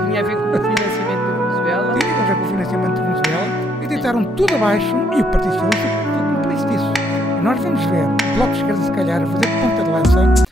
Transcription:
Already playing: A2 E3 G#3 F#4 C#5
0.15 B2 F#3 A3 D4 F#4 G#4
0.64 A4
0.77 finger snap
1.08 B4
1.38 B4
2.00 A4, finger snap
2.63 F#4
3.24 finger snap
4.48 E4, finger snap
5.10 A2 E3 G#3 E4 F#4 C#5
5.60 E4
5.72 finger snap
6.04 D4
6.35 C#4
6.96 finger snap
7.58 C#4
8.19 finger snap
9.42 E4, finger snap
10.05 B1 D3 F#3 A3 B3 F#4, kick, shaker
10.36 A3, shaker

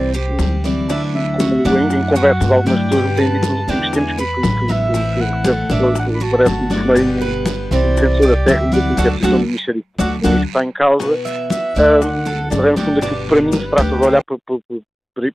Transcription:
Already playing: C2 E3 G3 C4 E4 D5
0.12 G4 C5, muted steel-string acoustic guitar stroke, high conga, maracas
0.39 D2 E3 G3 C4 E4, high bongo, low bongo, high conga, short guiro, maracas
0.64 E3 G3 C4 E4 D5, high conga, short guiro, maracas
0.89 D3 F#3 A3 D4 E4 E5, high bongo, high conga, long guiro, maracas
1.15 E5, high bongo, high conga
1.40 F#3 A3 D4 E4 F#4, high bongo, high conga, short guiro, maracas
1.65 F#2 F#3 A3 D4 E4 F#5, high bongo, high conga, short guiro, maracas
1.90 high bongo, high conga, long guiro, maracas
2.15 F#4 F#5, muted steel-string acoustic guitar stroke, high conga, maracas
2.40 G2 F#3 A3 D4 E4, high bongo, low bongo, short guiro, maracas
2.66 F#3 A3 D4 E4 D5 G5, high bongo, low conga, short guiro, maracas
2.92 B2 D3 G3 B3 G4, high bongo, high conga, long guiro, maracas
3.17 B4 A5, high conga
3.42 D3 G3 B3 G4, high bongo, high conga, short guiro, maracas
3.67 E2 D3 G#3 B3 D4 E4 G5, high conga, short guiro, maracas
3.93 G#5, high bongo, high conga, long guiro, maracas
4.18 B4 B5, muted steel-string acoustic guitar stroke, high conga, maracas
4.43 A1 D3 G#3 B3 E4, high bongo, low bongo, high conga, short guiro, maracas
4.68 D3 G#3 B3 E4 E5, high conga, short guiro, maracas
4.94 E3 A3 C4 E4, high bongo, high conga, long guiro, maracas
5.20 F#5, high bongo, high conga
5.44 E3 A3 C4 E4 A4, high bongo, high conga, short guiro, maracas
5.70 A1 A3 D4 F#4 E5, high bongo, high conga, short guiro, maracas
5.95 F#5, high bongo, high conga, long guiro, maracas
6.15 B5
6.20 F#4 A5, muted steel-string acoustic guitar stroke, high conga
6.45 G1 D3 A3 D4 F#4, high bongo, low bongo, high conga, short guiro, maracas
6.70 A3 D4 F#4 D5, high bongo, high conga, short guiro, maracas
6.95 B2 D3 G3 B3 G4, high bongo, high conga, long guiro, maracas
7.21 B4, high conga
7.46 D3 G3 B3 G4, high bongo, high conga, short guiro, maracas
7.71 C2 E3 G3 C4 E4, high conga, short guiro, maracas
7.75 D5
7.96 high bongo, high conga, long guiro, maracas
8.22 G4, muted steel-string acoustic guitar stroke, high conga, maracas
8.47 D2 E3 G3 C4 E4 E5, high bongo, low bongo, high conga, short guiro, maracas
8.72 E3 G3 C4 E4 D5 F#5, high conga, short guiro, maracas
8.97 D2 F#3 A3 D4 F#4 A4 F#5, high bongo, high conga, long guiro, maracas
9.23 D2 F#3 A3 D4 F#4 A4 F#5, high bongo, high conga, long guiro, maracas
9.98 D2 F#3 A3 D4 F#4 A4 F#5, high bongo, high conga, long guiro, maracas
10.23 D2 F#3 A3 D4 F#4 A4 F#5, high bongo, high conga, long guiro, maracas
10.99 B2 E3 B3 E4 F#4, high bongo, high conga, long guiro, maracas
11.25 E5, high conga, maracas
11.50 E3 B3 E4 F#4 E5, high bongo, high conga, short guiro, maracas
11.75 D2 A3 D4 F#4 D5, high conga, short guiro, maracas
12.01 F#5, high bongo, high conga, long guiro, maracas
12.25 A4, muted steel-string acoustic guitar stroke, high conga
12.50 G1 D3 A3 D4 F#4 D5, high bongo, low bongo, high conga, short guiro, maracas
12.76 A3 D4 F#4 G4 D5, high conga, short guiro, maracas
13.01 B2 D3 G3 B3 D4 G4, high bongo, high conga, long guiro, maracas
13.27 high bongo, high conga
13.52 D3 G3 B3 G4 B4, high bongo, high conga, short guiro, maracas
13.78 D2 A3 D4 G4, high bongo, high conga, short guiro, maracas
14.02 C5, high bongo, high conga, long guiro, maracas

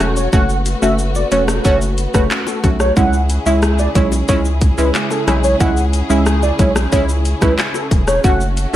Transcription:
Already playing: A3 C#4 F#4, impact
0.00 E1 A3 C#4 F#4, cross-stick, closed hi-hat, low bongo, shaker
0.16 C#5, shaker
0.33 F#1 A3 B3 C#4 F#4 F#5, kick, shaker
0.49 shaker
0.66 closed hi-hat, shaker
0.82 F#1 A3 C#4 F#4 E5, shaker
0.99 shaker
1.15 D5, high bongo, shaker
1.31 E1 A3 C#4 F#4 C#5, closed hi-hat, low bongo, shaker
1.48 cross-stick, high bongo, shaker
1.64 F#1 A3 C#4 F#4 C#5, kick, shaker
1.81 shaker
1.98 closed hi-hat, shaker
2.14 F#1 A3 C#4 F#4 B4, kick, cross-stick, shaker
2.31 clap, high bongo, shaker
2.47 A4, high bongo, shaker
2.63 B1 A3 C#4 F#4, kick, closed hi-hat, low bongo, shaker
2.80 C#5, cross-stick, shaker
2.96 C#2 C#3 G#3 C#4 E4 G#4 F#5, kick, shaker
3.13 shaker
3.30 closed hi-hat, shaker
3.46 C#2 G#3 C#4 E4 E5, shaker
3.62 cross-stick, shaker
3.79 D5, high bongo, shaker
3.95 B1 G#3 C#4 E4 C#5, kick, closed hi-hat, low bongo, shaker
4.12 high bongo, shaker
4.28 C#2 G#3 C#4 E4 C#5, kick, shaker
4.45 shaker
4.61 kick, closed hi-hat, shaker
4.78 C#2 G#3 C#4 E4 B4, shaker
4.94 clap, high bongo, shaker
5.10 A4, high bongo, shaker
5.27 B1 G#3 C#4 E4, cross-stick, closed hi-hat, low bongo, shaker
5.44 C#5, shaker
5.60 C#2 G#3 C#4 E4 F#5, kick, shaker
5.77 shaker
5.93 closed hi-hat, shaker
6.10 C#2 G#3 C#4 E4 E5, shaker
6.26 cross-stick, shaker
6.43 D5, high bongo, shaker
6.59 B1 G#3 C#4 E4 C#5, kick, closed hi-hat, low bongo, shaker
6.76 cross-stick, high bongo, shaker
6.92 C#2 G#3 C#4 E4 C#5, kick, shaker
7.09 shaker
7.25 closed hi-hat, shaker
7.42 C#2 G#3 C#4 E4 B4, kick, cross-stick, shaker
7.58 clap, high bongo, shaker
7.74 A4, high bongo, shaker
7.91 E1, kick, closed hi-hat, low bongo, shaker
8.08 C#5, cross-stick, shaker
8.24 F#1 A3 C#4 F#4 F#5, kick, shaker
8.41 shaker
8.57 closed hi-hat, shaker

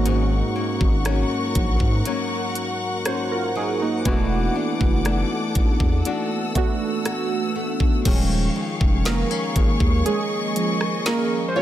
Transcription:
Already playing: G#1 A#3 C#4 D#4 F#4 A#4 F#5 C#6
0.06 G#2, closed hi-hat
0.56 A#3
0.81 G#1, kick
1.05 F#3 A#3 C#4, cross-stick, closed hi-hat
1.55 A#1, kick, closed hi-hat
1.80 G#2, kick
2.05 F#3 A#3 C#4, closed hi-hat
2.55 closed hi-hat
3.05 C#4 F#4 C5, cross-stick, closed hi-hat
3.32 F4 A#4
3.55 F#3 D#4 G#4
3.82 A#3 D#4
4.05 E1 E3 G#3 B3 D4 F#4 A4 D6, kick, closed hi-hat
4.12 A3
4.55 D4
4.81 F#1, kick
5.05 A3 D4 F#4, cross-stick, closed hi-hat
5.55 A1, kick, closed hi-hat
5.80 E2, kick
6.05 A3 D4 F#4 E6, closed hi-hat
6.55 A3 B3 D4 F#4, kick, closed hi-hat
7.05 F#4, cross-stick, closed hi-hat
7.56 A3
7.80 kick
8.05 D#1 D#3 F3 G#3 C#4 G#4 F5 C#6, kick, closed hi-hat, crash
8.56 G#3
8.81 F1, kick
9.05 A#3 B3 A#4, snare, closed hi-hat
9.31 C#4
9.56 G#1 G#3, kick, closed hi-hat
9.80 D#2, kick
10.06 G#3 C#4 G#4 D#5, closed hi-hat
10.56 F3 G#3 C#4, closed hi-hat
10.81 cross-stick
11.06 G#3 A#3 A#4, snare, closed hi-hat
11.48 C5
11.56 C#4 F4 C#5

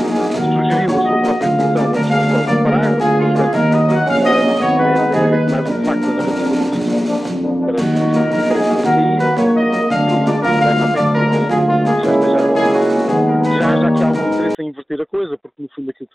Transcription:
Already playing: A#1 D#4
0.00 G#4
0.16 F#3 A#3 D#4 F#4
0.34 D#2 F#4 A#4, concert bass drum, snare
0.53 A#3 D#4 F#4
0.69 F#3 A#3 D#4 F#4 B4, snare
0.87 A#1 F#4 C#5, concert bass drum, snare
1.05 A#3 D#4 F#4 D#5
1.22 F#3 A#3 D#4 F#4, snare
1.41 D2 F4 F5, concert bass drum, snare
1.58 A#3 G#4, snare
1.76 G#3 A#3 G#4 D5, snare
1.93 D2 D4 A#4, concert bass drum, snare
2.10 A#3 G#4 F5
2.29 G#3 A#3 G#4
2.46 D2 A#3 D5, concert bass drum, snare
2.64 A#3 G#4 A#4
2.82 G#3 A#3 G#4, snare
3.00 D2 F4 G#4, concert bass drum, snare
3.17 A#3 F4 G#4
3.35 G#3 A#3 G#4, snare
3.53 D#2 D#4 A#4, concert bass drum, snare, crash
3.71 A#3 D#4 F#4 D#5, snare
3.87 F#3 A#3 D#4 F#4 F#5, snare
4.06 A#1 C#4 F5, concert bass drum, snare
4.24 A#3 D#4 F#4 D#5
4.43 F#3 A#3 D#4 F#4
4.60 G#1 B3 C#5, concert bass drum, snare
4.78 G#3 D#4 B4
4.95 D#3 G#3 D#4, snare
5.12 D#2 D#4 G#4, concert bass drum, snare
5.31 G#3 D#4 B4
5.47 D#3 G#3 D#4, snare
5.66 A#1 D4 A#4, concert bass drum, snare
5.83 F3 A#3 D4, snare
6.00 F3 A#3 D4, snare
6.19 F2, concert bass drum, snare
6.36 F3 A#3 D4
6.53 F3 A#3 D4
6.72 A#1, concert bass drum, snare
6.89 F3 A#3 D4
7.07 F3 A#3 D4
7.25 F2, concert bass drum, snare
7.42 F3 A#3 D4
7.59 F3 A#3 D4
7.77 D#2 D#4 F#4, concert bass drum, snare, crash
7.95 F#3 A#3 D#4, snare
8.13 F#3 A#3 D#4 A#4, snare
8.31 A#1 A#4, concert bass drum, snare
8.49 F#3 A#3 D#4 G#4
8.65 F#3 A#3 D#4
8.84 D#2 F#4 A#4, concert bass drum, snare
9.02 F#3 A#3 D#4
9.18 F#3 A#3 D#4 B4, snare
9.37 A#1 A#3 C#5, concert bass drum, snare
9.55 F#3 A#3 D#4 D#5
9.70 F#3 A#3 D#4, snare
9.90 D2 D4 F5, concert bass drum, snare
10.08 G#3 A#3 F4, snare
10.24 G#3 A#3 F4 D5, snare
10.42 D2 F4 A#4, concert bass drum, snare
10.61 G#3 A#3 F4 F5
10.78 G#3 A#3 F4
10.96 D2 D4 D5, concert bass drum, snare
11.14 G#3 A#3 F4 A#4
11.30 G#3 A#3 F4, snare
11.49 D2 F4 G#4, concert bass drum, snare
11.66 G#3 A#3 F4
11.83 G#3 A#3 F4 G#4, snare
12.00 C#2 G#3 A#3 E4, concert bass drum, snare, crash
12.04 C#4
12.21 snare
12.38 G#4, snare
12.54 C#2 G#3 A#3 E4 G#4, concert bass drum, snare
12.73 F#4
13.07 D#2 G#3 B3 D#4 G#4, concert bass drum, snare
13.27 A#4
13.43 B4, snare
13.60 D#2 G3 A#3 D#4 C#5, concert bass drum, snare
13.96 A#4, snare
14.13 G#2 G#3 B3 D#4 A#4, concert bass drum, snare
14.31 snare
14.49 snare

